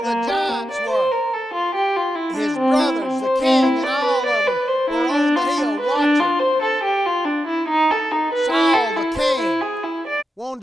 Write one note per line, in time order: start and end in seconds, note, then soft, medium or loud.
0.03 0.26 A#3 medium
0.27 0.48 G4 medium
0.49 0.70 A#3 medium
0.71 0.91 D5 medium
0.90 1.11 C5 medium
1.11 1.33 A#4 medium
1.33 1.54 A4 medium
1.53 1.74 F4 medium
1.75 1.95 G4 medium
1.96 2.17 F4 medium
2.15 2.37 E4 medium
2.36 2.57 D4 medium
2.57 2.78 C4 medium
2.79 3.00 E4 medium
3.02 3.22 C4 medium
3.22 3.42 C5 medium
3.42 3.62 C4 loud
3.63 3.84 E4 medium
3.83 4.04 D5 medium
4.04 4.25 B4 medium
4.26 4.46 D5 medium
4.47 4.69 B4 medium
4.68 4.90 C5 medium
4.90 5.12 E4 medium
5.12 5.34 D4 loud
5.35 5.57 F4 medium
5.58 5.79 D4 medium
5.80 6.00 B4 medium
5.99 6.20 D4 loud
6.20 6.41 F4 medium
6.39 6.62 C5 medium
6.62 6.83 A4 loud
6.83 7.04 G4 medium
7.06 7.26 F4 medium
7.25 7.46 D4 medium
7.47 7.67 E4 medium
7.68 7.89 D#4 loud
7.91 8.11 A4 medium
8.11 8.32 D#4 medium
8.33 8.53 B4 medium
8.52 8.73 E4 loud
8.73 8.95 A4 medium
8.96 9.17 E4 medium
9.18 9.38 C5 medium
9.39 9.60 E4 medium
9.61 9.83 G#4 medium
9.83 10.05 E4 medium
10.07 10.23 D5 medium